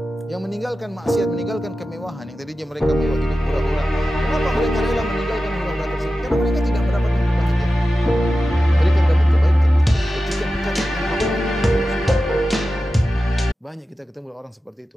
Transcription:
0.00 0.59 A#2 medium
0.00 0.98 A#3 medium
0.00 0.98 D4 medium
0.00 0.98 F4 medium
0.00 0.99 A#4 medium
1.06 2.72 A#3 medium
1.06 2.72 D4 medium
1.06 2.72 F4 medium
1.06 2.73 A#4 medium
2.80 4.08 D#1 medium
2.80 4.08 D#3 medium
2.80 6.27 D#3 medium
2.80 4.46 A#3 medium
2.80 6.27 A#3 medium
2.80 4.46 D#4 medium
2.80 6.27 D#4 medium
2.80 6.27 G4 medium
2.80 4.47 G4 medium
2.80 4.47 A#4 medium
4.12 4.95 D#1 medium
4.55 6.22 A#3 medium
4.55 6.22 D#4 medium
4.55 6.22 G4 medium
4.55 6.22 A4 medium
4.98 6.26 G1 medium
6.30 7.59 A#1 loud
6.30 7.59 A#2 medium
6.30 9.83 F3 medium
6.30 7.98 A#3 medium
6.30 8.05 A#3 medium
6.30 9.83 D4 medium
6.30 7.98 D4 medium
6.30 7.99 F4 medium
6.30 7.99 A#4 medium
7.63 8.48 A#1 medium
8.06 9.77 A#3 medium
8.06 9.85 C4 medium
8.06 9.78 D4 medium
8.06 9.78 F4 medium
8.06 9.78 A#4 medium
8.52 9.83 D2 medium
9.87 10.50 G1 loud
9.87 12.92 G3 medium
9.87 12.92 D4 medium
9.87 12.92 F4 medium
9.87 12.92 G4 medium
9.87 kick medium
9.87 closed hi-hat medium
9.87 crash medium
10.31 closed hi-hat medium
10.54 11.16 G1 medium
10.75 snare medium
10.75 closed hi-hat medium
11.20 12.03 G1 loud
11.20 11.78 A3 soft
11.20 11.78 A#3 soft
11.20 11.79 F4 soft
11.20 11.65 A4 medium
11.20 closed hi-hat medium
11.64 12.09 A#4 medium
11.64 kick medium
11.64 closed hi-hat medium
12.07 12.91 G1 medium
12.07 12.14 C5 medium
12.07 kick medium
12.07 closed hi-hat medium
12.29 12.91 A#4 medium
12.50 snare loud
12.50 closed hi-hat medium
12.94 13.52 A#1 loud
12.94 13.52 A#3 medium
12.94 13.52 D4 medium
12.94 13.52 G4 medium
12.94 kick medium
12.94 closed hi-hat medium
13.38 closed hi-hat medium

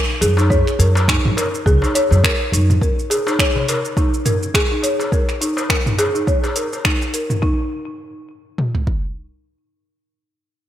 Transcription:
0.00 0.20 A#4 medium
0.21 0.61 F#2 medium
0.21 0.37 G#4 medium
0.21 closed hi-hat medium
0.21 darbuka tek soft
0.21 shaker medium
0.37 0.50 D#4 medium
0.37 darbuka tek medium
0.37 shaker soft
0.50 0.66 C#5 loud
0.50 kick loud
0.50 shaker soft
0.67 finger snap soft
0.67 shaker soft
0.79 1.18 F#2 medium
0.79 0.95 A#4 medium
0.79 closed hi-hat medium
0.79 darbuka ka soft
0.79 shaker medium
0.95 darbuka ka soft
0.95 darbuka tek medium
0.95 shaker soft
1.08 1.36 D#4 medium
1.08 finger snap medium
1.08 kick loud
1.08 shaker soft
1.25 1.34 F#2 medium
1.25 mid tom medium
1.37 1.64 A#4 medium
1.37 closed hi-hat medium
1.37 darbuka tek medium
1.37 shaker medium
1.55 shaker soft
1.66 1.79 C#2 medium
1.66 1.81 G#4 loud
1.66 kick loud
1.66 shaker soft
1.82 1.94 D#4 medium
1.82 darbuka tek medium
1.82 shaker soft
1.94 2.10 C#5 loud
1.94 closed hi-hat medium
1.94 darbuka ka soft
1.94 shaker medium
2.11 2.21 F#2 medium
2.11 darbuka ka medium
2.11 shaker soft
2.24 2.39 A#4 medium
2.24 finger snap loud
2.24 kick loud
2.24 shaker soft
2.40 darbuka ka soft
2.52 2.76 F#2 medium
2.52 2.80 D#4 medium
2.52 closed hi-hat medium
2.52 shaker medium
2.70 mid tom medium
2.70 shaker soft
2.81 3.09 A#4 medium
2.81 kick loud
2.81 shaker soft
2.99 shaker soft
3.10 3.26 G#4 medium
3.10 closed hi-hat medium
3.10 darbuka ka medium
3.10 shaker medium
3.27 3.38 D#4 medium
3.27 darbuka tek medium
3.27 shaker soft
3.39 3.55 C#5 medium
3.39 finger snap medium
3.39 kick medium
3.39 shaker soft
3.56 darbuka dum medium
3.69 3.84 A#4 medium
3.69 closed hi-hat medium
3.69 darbuka tek medium
3.69 shaker medium
3.85 shaker soft
3.97 4.24 D#4 medium
3.97 kick loud
3.97 darbuka ka medium
3.97 shaker soft
4.14 shaker soft
4.25 4.53 A#4 medium
4.25 closed hi-hat medium
4.25 mid tom medium
4.25 darbuka ka soft
4.25 shaker medium
4.43 shaker soft
4.54 4.70 G#4 medium
4.54 finger snap loud
4.54 kick loud
4.54 shaker soft
4.71 4.83 D#4 medium
4.82 4.99 C#5 medium
4.82 closed hi-hat medium
4.82 darbuka tek soft
4.82 shaker medium
5.00 darbuka tek medium
5.00 shaker soft
5.12 5.28 A#4 medium
5.12 kick loud
5.12 shaker soft
5.29 finger snap soft
5.29 shaker soft
5.41 5.68 D#4 medium
5.41 closed hi-hat medium
5.41 darbuka ka soft
5.41 shaker medium
5.57 darbuka ka soft
5.57 darbuka tek medium
5.57 shaker soft
5.70 5.97 A#4 medium
5.70 finger snap medium
5.70 kick medium
5.70 shaker soft
5.86 mid tom medium
5.86 shaker soft
5.99 6.14 G#4 loud
5.99 closed hi-hat medium
5.99 darbuka tek medium
5.99 shaker medium
6.15 6.26 D#4 medium
6.15 shaker soft
6.27 6.43 C#5 medium
6.27 kick loud
6.27 shaker soft
6.44 darbuka tek medium
6.44 shaker soft
6.56 6.71 A#4 medium
6.56 closed hi-hat medium
6.56 darbuka ka soft
6.56 shaker medium
6.73 darbuka ka medium
6.73 shaker soft
6.85 7.13 D#4 medium
6.85 finger snap medium
6.85 kick loud
6.85 shaker soft
7.02 darbuka ka soft
7.02 shaker soft
7.14 7.41 A#4 medium
7.14 closed hi-hat medium
7.14 shaker medium
7.30 mid tom medium
7.30 shaker soft
7.42 7.69 D#4 medium
7.42 kick medium
8.58 mid tom medium
8.75 floor tom medium
8.87 kick medium

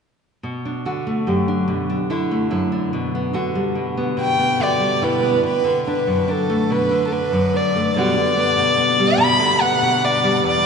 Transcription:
0.43 0.85 B2 soft
0.65 1.48 D4 soft
0.85 2.09 D3 soft
0.85 1.27 F#4 soft
1.07 2.30 A3 soft
1.27 1.69 F#2 soft
1.27 2.10 G4 soft
1.48 1.89 D4 soft
1.68 2.10 B2 soft
1.90 2.72 D4 soft
2.10 3.32 D3 soft
2.10 2.50 E4 soft
2.31 2.89 A3 soft
2.51 2.88 F#2 soft
2.51 2.93 E4 soft
2.72 3.15 D4 soft
2.93 3.35 B2 medium
3.15 3.96 B3 soft
3.33 4.58 D3 soft
3.33 3.76 F#4 soft
3.55 4.79 G3 soft
3.75 4.16 B2 soft
3.97 4.38 B3 soft
4.17 4.59 B2 medium
4.21 4.64 G5 medium
4.39 5.22 B3 soft
4.59 5.63 D3 medium
4.59 5.02 F#4 soft
4.59 5.06 D5 medium
4.80 5.43 G3 soft
5.02 5.39 B2 soft
5.02 5.44 E4 soft
5.02 5.45 B4 medium
5.23 5.87 B3 soft
5.43 5.65 B2 medium
5.43 5.84 B4 medium
5.64 6.90 D3 soft
5.87 6.28 D4 soft
5.87 6.33 B4 medium
6.07 6.70 F#2 soft
6.28 7.11 D4 soft
6.28 6.73 A4 medium
6.50 7.74 A3 soft
6.70 6.91 B2 medium
6.70 7.06 B4 medium
6.91 7.95 D3 soft
7.07 7.14 A4 soft
7.12 7.52 D4 soft
7.12 7.58 B4 medium
7.32 7.90 F#2 soft
7.54 7.90 D4 soft
7.54 7.96 D5 medium
7.75 7.90 A3 soft
7.95 8.16 B2 medium
7.95 8.15 D3 soft
7.95 8.99 G3 soft
7.95 8.37 B3 soft
7.95 10.41 F#4 medium
7.95 9.23 D5 medium
8.16 9.38 D3 soft
8.37 8.78 B3 soft
8.57 9.17 B2 soft
8.78 9.61 B3 soft
8.99 10.23 G3 soft
9.18 9.39 B2 medium
9.18 9.63 B5 medium
9.39 10.43 D3 medium
9.61 10.03 B3 soft
9.61 10.06 F#5 medium
9.82 10.39 B2 soft
10.05 10.66 B3 soft
10.05 10.45 D5 medium
10.24 10.66 G3 soft
10.44 10.66 E2 medium
10.44 10.66 D5 medium

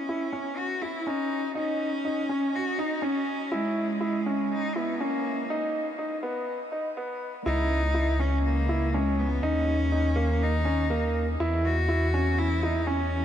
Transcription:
0.00 0.59 C#4 medium
0.09 0.25 E4 medium
0.33 0.66 C#4 medium
0.58 0.83 F#4 loud
0.82 1.09 E4 medium
0.82 0.99 E4 medium
1.07 1.40 C#4 medium
1.07 1.56 D#4 loud
1.55 2.57 C#4 loud
1.55 1.89 D#4 medium
2.05 2.22 D#4 medium
2.29 2.63 C#4 medium
2.56 2.81 F#4 loud
2.78 2.95 D#4 medium
2.78 3.05 D#4 medium
3.02 3.36 C#4 medium
3.02 3.55 C#4 loud
3.52 4.54 G#3 loud
3.52 3.85 E4 medium
4.01 4.18 E4 medium
4.26 4.60 C#4 medium
4.52 4.79 D#4 loud
4.76 5.03 B3 medium
4.76 4.92 E4 medium
5.01 5.50 A#3 medium
5.01 5.34 C#4 medium
5.50 5.83 D#4 loud
5.99 6.15 D#4 medium
6.23 6.56 B3 medium
6.72 6.89 D#4 medium
6.97 7.30 B3 medium
7.46 9.41 C#2 loud
7.46 8.22 D#4 loud
7.46 7.79 E4 medium
7.94 8.11 E4 medium
8.20 8.53 C#4 medium
8.20 8.43 C#4 loud
8.44 8.95 A#3 loud
8.69 8.86 E4 medium
8.93 9.21 G#3 loud
8.93 9.27 C#4 medium
9.19 9.45 B3 loud
9.43 11.37 D#2 medium
9.43 10.44 C#4 loud
9.43 9.76 D#4 loud
9.92 10.09 D#4 medium
10.16 10.49 A#3 medium
10.43 11.16 D#4 loud
10.65 10.82 C#4 medium
10.90 11.24 A#3 medium
11.40 13.24 E2 medium
11.40 11.73 E4 loud
11.65 12.40 F#4 loud
11.89 12.05 E4 medium
12.14 12.47 C#4 medium
12.39 12.66 E4 loud
12.63 12.89 D#4 loud
12.63 12.80 E4 medium
12.87 13.20 C#4 medium
12.87 13.24 C#4 loud

